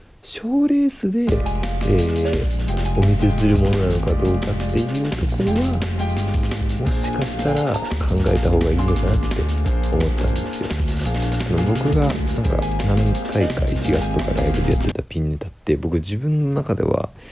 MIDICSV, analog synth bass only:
0, 0, Header, 1, 2, 480
1, 0, Start_track
1, 0, Tempo, 348837
1, 1770, Time_signature, 4, 2, 24, 8
1, 20524, End_track
2, 0, Start_track
2, 0, Title_t, "Analog synth bass"
2, 0, Program_c, 0, 38
2, 1771, Note_on_c, 0, 29, 97
2, 2712, Note_off_c, 0, 29, 0
2, 3210, Note_on_c, 0, 34, 96
2, 3671, Note_off_c, 0, 34, 0
2, 3691, Note_on_c, 0, 29, 99
2, 4649, Note_on_c, 0, 26, 82
2, 4669, Note_off_c, 0, 29, 0
2, 5233, Note_off_c, 0, 26, 0
2, 5254, Note_on_c, 0, 32, 100
2, 5591, Note_off_c, 0, 32, 0
2, 5609, Note_on_c, 0, 29, 101
2, 6550, Note_off_c, 0, 29, 0
2, 7046, Note_on_c, 0, 34, 98
2, 7509, Note_off_c, 0, 34, 0
2, 7524, Note_on_c, 0, 29, 99
2, 8468, Note_off_c, 0, 29, 0
2, 8482, Note_on_c, 0, 31, 87
2, 8702, Note_off_c, 0, 31, 0
2, 8727, Note_on_c, 0, 32, 91
2, 9312, Note_off_c, 0, 32, 0
2, 9447, Note_on_c, 0, 34, 97
2, 10389, Note_off_c, 0, 34, 0
2, 10887, Note_on_c, 0, 38, 99
2, 11349, Note_off_c, 0, 38, 0
2, 11366, Note_on_c, 0, 34, 100
2, 12329, Note_on_c, 0, 32, 83
2, 12349, Note_off_c, 0, 34, 0
2, 12913, Note_off_c, 0, 32, 0
2, 12933, Note_on_c, 0, 38, 102
2, 13270, Note_off_c, 0, 38, 0
2, 13288, Note_on_c, 0, 34, 100
2, 14230, Note_off_c, 0, 34, 0
2, 14730, Note_on_c, 0, 38, 96
2, 15191, Note_off_c, 0, 38, 0
2, 15203, Note_on_c, 0, 34, 99
2, 16147, Note_off_c, 0, 34, 0
2, 16166, Note_on_c, 0, 36, 86
2, 16384, Note_off_c, 0, 36, 0
2, 16409, Note_on_c, 0, 38, 91
2, 16993, Note_off_c, 0, 38, 0
2, 17131, Note_on_c, 0, 32, 99
2, 18071, Note_off_c, 0, 32, 0
2, 18568, Note_on_c, 0, 36, 98
2, 19030, Note_off_c, 0, 36, 0
2, 19047, Note_on_c, 0, 32, 99
2, 20012, Note_on_c, 0, 27, 84
2, 20033, Note_off_c, 0, 32, 0
2, 20524, Note_off_c, 0, 27, 0
2, 20524, End_track
0, 0, End_of_file